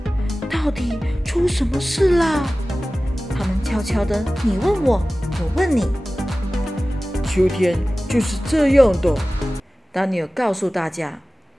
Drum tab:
HH |--o---o---o---o-|--o---o---o---o-|--o---o---o---o-|--o---o---o---o-|
SH |----------------|xx-xxx-xxx-xxx-x|xx-xxx-xxx-xxx-x|xx-xxx-xxx-xxx-x|
CP |----------------|----x-------x---|----x-x-----x---|----x-------x---|
BD |o---o-o-o-o-o---|o---o---o---o---|o---o-o-o-o-o---|o---o---o---o---|

HH |--o---o---o---o-|
SH |xx-xxx-xxx-xxx-x|
CP |----x-x-----x---|
BD |o---o-o-o-o-o---|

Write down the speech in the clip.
到底出什么事了？他们悄悄的，你问我，我问你。秋天就是这样的。丹尼尔告诉大家，